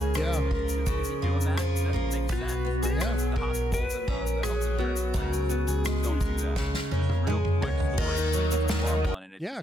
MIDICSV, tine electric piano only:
0, 0, Header, 1, 2, 480
1, 0, Start_track
1, 0, Tempo, 711744
1, 1545, Time_signature, 4, 2, 24, 8
1, 6167, End_track
2, 0, Start_track
2, 0, Title_t, "Tine electric piano"
2, 0, Program_c, 0, 4
2, 0, Note_on_c, 0, 37, 81
2, 317, Note_off_c, 0, 37, 0
2, 343, Note_on_c, 0, 37, 84
2, 677, Note_off_c, 0, 37, 0
2, 826, Note_on_c, 0, 41, 91
2, 1305, Note_off_c, 0, 41, 0
2, 1306, Note_on_c, 0, 34, 75
2, 1527, Note_off_c, 0, 34, 0
2, 1549, Note_on_c, 0, 35, 83
2, 1880, Note_off_c, 0, 35, 0
2, 1908, Note_on_c, 0, 35, 76
2, 2240, Note_off_c, 0, 35, 0
2, 2269, Note_on_c, 0, 35, 84
2, 2600, Note_off_c, 0, 35, 0
2, 2750, Note_on_c, 0, 34, 87
2, 3200, Note_off_c, 0, 34, 0
2, 3227, Note_on_c, 0, 35, 70
2, 3447, Note_off_c, 0, 35, 0
2, 3469, Note_on_c, 0, 37, 91
2, 3800, Note_off_c, 0, 37, 0
2, 3829, Note_on_c, 0, 37, 76
2, 4159, Note_off_c, 0, 37, 0
2, 4186, Note_on_c, 0, 37, 79
2, 4517, Note_off_c, 0, 37, 0
2, 4662, Note_on_c, 0, 41, 78
2, 5115, Note_off_c, 0, 41, 0
2, 5140, Note_on_c, 0, 37, 80
2, 5361, Note_off_c, 0, 37, 0
2, 5380, Note_on_c, 0, 39, 104
2, 6167, Note_off_c, 0, 39, 0
2, 6167, End_track
0, 0, End_of_file